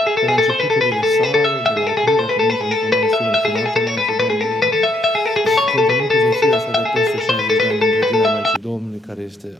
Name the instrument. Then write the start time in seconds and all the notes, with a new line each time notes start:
clean electric guitar
0.07 G#4
0.17 A4
0.28 G#4
0.38 A4
0.50 C5
0.60 B4
0.70 A4
0.81 B4
0.92 G#4
1.03 A4
1.23 B4
1.34 A4
1.45 E5
1.66 E5
1.77 G#4
1.87 A4
1.97 G#4
2.08 A4
2.19 C5
2.29 B4
2.39 A4
2.50 B4
2.61 G#4
2.71 A4
2.92 B4
3.03 A4
3.13 E5
3.34 E5
3.45 G#4
3.55 A4
3.66 G#4
3.76 A4
3.87 C#5
3.98 B4
4.09 A4
4.20 B4
4.30 G#4
4.41 A4
4.62 B4
4.72 A4
4.83 E5
5.04 E5
5.15 G#4
5.26 A4
5.36 G#4
5.46 A4
5.57 C#5
5.68 B4
5.78 A4
5.90 B4
6.00 G#4
6.10 A4
6.32 B4
6.42 A4
6.53 E5
6.74 E5
6.85 G#4
6.96 A4
7.07 G#4
7.18 A4
7.29 C5
7.39 B4
7.50 A4
7.60 B4
7.71 G#4
7.81 A4
8.03 B4
8.14 A4
8.25 E5
8.45 E5